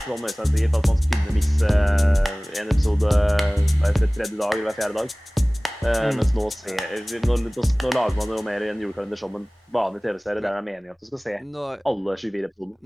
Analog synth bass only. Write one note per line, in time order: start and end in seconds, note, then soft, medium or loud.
0.44 0.79 D2 medium
0.84 1.23 D2 medium
1.29 1.65 D2 medium
1.69 2.16 D2 loud
2.15 2.23 D1 medium
2.71 3.06 D2 medium
3.11 3.49 D2 medium
3.56 3.91 D2 medium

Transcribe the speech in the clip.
for sånn Øystein sier, for at man kunne misse eh, en episode hver tredje dag eller hver fjerde dag. Eh, Mm. Mens nå, ser, nå, nå, nå lager man jo mer en julekalender som en vanlig TV-serie der det er meningen at du skal se nå, alle 24 episodene.